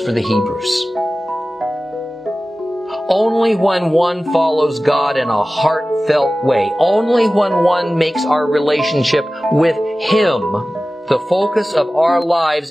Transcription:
Already playing: F#3 C#4 A#4 C#5 A#5
0.00 F#4
0.24 C#6
0.31 E4 B4 B5
0.63 F#4
0.95 E5 G#5
1.28 B5
1.60 D#3 C#4 D#5 F#5
1.93 B4
2.26 F#3 E4 G#4 E5
2.59 F#4
2.92 E5
3.25 G#5
3.59 E5
3.93 F#4
4.25 E3 C#4 A4 A5
4.59 A4
4.91 E5 C#6
5.24 C#6
5.57 E5 A5
5.89 A4
6.21 G#3 D#4 B4 G#5
6.54 G#4 G#5
6.86 D#5
7.19 B5
7.51 D#5 B5
7.82 G#4
8.15 A3 C4 E4 C5 A5
8.46 A4
8.79 E5 C6
9.12 C6
9.43 E5 A5
9.76 A4
10.08 B2 G#3 B4 C#6
10.42 G#4 B5
10.75 F#3 D#4 D#5
11.08 B5
11.41 D#5 B5
11.75 F#4
12.08 A3 C#4 E4 C#5 A5

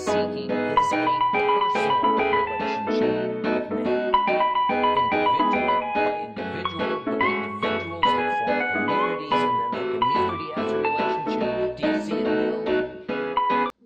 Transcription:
Already playing: F#4
0.06 F#2 E3 G#3 B3 D#4 E4 G#4
0.49 G#2 E3 B3 D#4 G#4
0.77 B5
0.91 B2 E3 B3 D#4 G#4 G5
1.07 B5
1.21 B5
1.33 A2 C#3 E3 A3 C#4 G#4 G5
1.49 B5
1.61 B5
1.75 G#2 C#3 E3 A3 C#4 G#4 G5
1.90 B5
2.03 A3 C#4 E4 G#4 A4 B5, muted upright bass stroke
2.17 E2 C#3 E3 A3 C#4 G#4 G5
2.33 B5
2.47 A5
2.59 C#2 C#3 E3 A3 C#4 G#4
2.87 A3 B3 D#4 F#4 A4, muted upright bass stroke
3.00 B1 B2 F#3 A3 D#4 F#4
3.43 A1 B2 F#3 A3 D#4 F#4
3.70 A3 B3 D#4 F#4 A4
3.85 C#2 B2 F#3 A3 D#4 F#4
4.14 B5
4.27 D#2 B2 F#3 A3 D#4 F#4 G5
4.40 B5
4.55 B5
4.69 E2 E3 B3 D#4 G#4 G5
4.84 B5
4.97 B5
5.11 C#2 E3 B3 D#4 G#4 G5
5.26 B5
5.39 G#3 B3 D#4 E4 G#4 B5, muted upright bass stroke
5.53 D#2 E3 B3 D#4 G#4 G5
5.68 B5
5.82 G#5
5.95 E2 E3 B3 D#4 G#4
6.23 muted upright bass stroke
6.36 F#2 C#3 E3 A3 C#4 F#4
6.65 C#6
6.79 A2 C#3 E3 A3 C#4 F#4
7.06 A3 C#4 E4 F#4 A4
7.20 G#2 C#3 E3 A3 C#4 F#4 C#6
7.63 F#2 C#3 E3 A3 C#4 F#4 C#6
8.03 E2 E3 B3 D4 G#4 B5
8.18 G#5
8.32 muted upright bass stroke
8.46 D2 E3 B3 D4 G#4
8.60 F#5
8.74 G#3 B3 D4 E4 G#4
8.88 C#2 E3 B3 D4 G#4 B5
9.04 C#6
9.31 B1 E3 B3 D4 G#4 B5
9.58 muted upright bass stroke
9.72 A1 C3 E3 A3 E4 F#4
10.00 B5, muted upright bass stroke
10.14 F#1 C3 E3 A3 E4 F#4
10.29 D6
10.42 muted upright bass stroke
10.56 G#1 C3 E3 A3 C4 E4 F#4 A4
10.85 A5
10.98 A1 C3 E3 A3 E4 F#4
11.26 A3 B3 D#4 F#4 A4
11.40 B1 B2 F#3 A3 D#4 F#4
11.82 C#2 B2 F#3 A3 D#4 F#4
12.10 A3 B3 D#4 F#4 A4
12.24 D#2 B2 F#3 A3 D#4 F#4
12.66 C2 B2 F#3 A3 D#4 F#4
12.94 muted upright bass stroke
13.08 C#2 C#3 E3 B3 C#4 G#4
13.37 B5
13.49 D#2 C#3 E3 B3 C#4 G#4
13.66 D6

